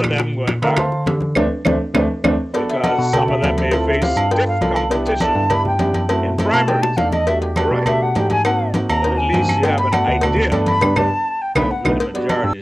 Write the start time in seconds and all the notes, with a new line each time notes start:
Already playing: A#2 D#3 G3 A3 D4
0.04 high bongo, high conga, high timbale, claves
0.18 high bongo, high conga, high timbale
0.34 high conga
0.47 high bongo, high conga, high timbale, claves
0.62 D3 E3 A3 C4 D4 A#4 E5 F5 A#5, high bongo, high conga, high timbale
0.76 C5 F5 A5 C6, high bongo, high conga, low conga, high timbale, claves
0.92 high bongo, high conga
1.06 D3, high bongo, low bongo, high conga, high timbale, low timbale
1.21 high bongo, high conga
1.35 D2 A3 C4 D4, low bongo, high conga, high timbale, claves
1.65 D2 A3 C4 D4, low bongo, high conga, high timbale, claves
1.94 D2 A3 C4 D4, low bongo, high conga, high timbale, claves
2.24 D2 A3 C4 D4, low bongo, high conga, high timbale, claves
2.54 B3 D4 F#4 A4, cowbell, high conga, low agogo
2.68 E5, cowbell, high conga
2.83 B3 D4 F#4 A4 F#5, cowbell, high conga, low agogo
2.98 B2, high conga
3.13 B3 D4 F#4 A4 G5, cowbell, high conga, low conga, low agogo
3.28 E5, high conga, low conga
3.42 D2 B3 D4 F#4 A4, cowbell, high conga, low agogo
3.58 cowbell, high conga, low agogo
3.71 C4 E4 F4 A4, cowbell, high conga, low agogo
3.87 E5, high conga
4.02 C4 E4 F4 G4 F5, cowbell, high conga, low agogo
4.16 G2, high conga, low agogo
4.31 B3 D4 F4 A4 G5, cowbell, high conga
4.47 F5, high conga
4.61 C2 B3 D4 F4 A4, cowbell, high conga, low agogo
4.76 low agogo
4.89 B3 D4 E4 G4, cowbell, high conga, low agogo
5.05 G5, cowbell, high conga
5.20 B3 D4 E4 A4 A5, cowbell, high conga, low agogo
5.35 G2, high conga
5.50 B3 D4 E4 G4 B5, cowbell, high conga, low conga, low agogo
5.65 G5, high conga, low conga
5.79 F#2 B3 D4 E4 G4, cowbell, high conga, low timbale, low agogo
5.94 cowbell, high conga, low agogo
6.09 A3 C4 E4 F#4, cowbell, low agogo
6.24 high conga
6.38 A3 C4 E4 A4, cowbell, high conga, low agogo
6.53 B2 A5, high conga, low agogo
6.67 A3 D4 D#4 G4 G5, cowbell, high conga
6.82 A5, high bongo, high conga
6.97 E2 A3 D4 D#4 A4 F5, cowbell, high bongo, high conga, low agogo
7.12 D#5, low bongo, high conga, low agogo
7.27 A3 D4 F#4 G4 E5, cowbell, high conga, low agogo
7.41 G4, cowbell, high conga
7.56 A3 D4 F#4 G4 B4, cowbell, high conga, low agogo, claves
7.71 B2 D5, high conga
7.86 A3 D4 F#4 G4 E5, cowbell, high conga, low conga, low agogo, claves
8.01 F#5, high conga
8.15 G#2 A3 D4 F#4 G4 G5, cowbell, high conga, low timbale, low agogo
8.30 G#5, cowbell, high conga, low agogo
8.45 A#3 C4 D#4 F#4 F#5, cowbell, high conga, low agogo, claves
8.60 high conga
8.74 A#3 C4 D#4 F#4, cowbell, high conga, low agogo
8.89 D#2 A#5, high conga, low agogo, claves
9.03 A#3 C4 D#4 F#4, cowbell, high conga
9.17 G#5, high conga
9.33 G2 A#3 C4 D#4 F#4, cowbell, high conga, low agogo
9.48 high conga, low agogo, claves
9.62 A3 B3 D4 F#4 G5, cowbell, high conga, low agogo
9.78 B5, cowbell, high conga
9.93 A3 B3 D4 F#4 F#5, cowbell, high conga, low agogo, claves
10.08 D2, high conga
10.21 A3 B3 D4 F#4, cowbell, high conga, low conga, low agogo, claves
10.37 high conga, low conga
10.52 G2 A3 B3 D4 A4, cowbell, high conga, low agogo
10.66 B5, cowbell, high conga, low agogo
10.81 G2 G3 B3 D4, cowbell, low conga, high timbale, claves
10.96 G2 G3 B3 D4 A5, cowbell, low conga, high timbale, claves
11.42 G5
11.55 B1 A3 B3 D#4 B5, cowbell, low conga, high timbale, claves
11.71 F#5
11.85 B1 A3 B3 D#4, cowbell, low conga, high timbale, claves
12.00 cowbell, high conga, low agogo
12.14 G3 B3 D4 F#4, cowbell, high conga
12.29 cowbell, high conga, low agogo, claves
12.44 G2 E6, high conga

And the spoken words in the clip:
of them going back, because some of them may face stiff competition in primaries. All right? But at least you have an idea of where the majority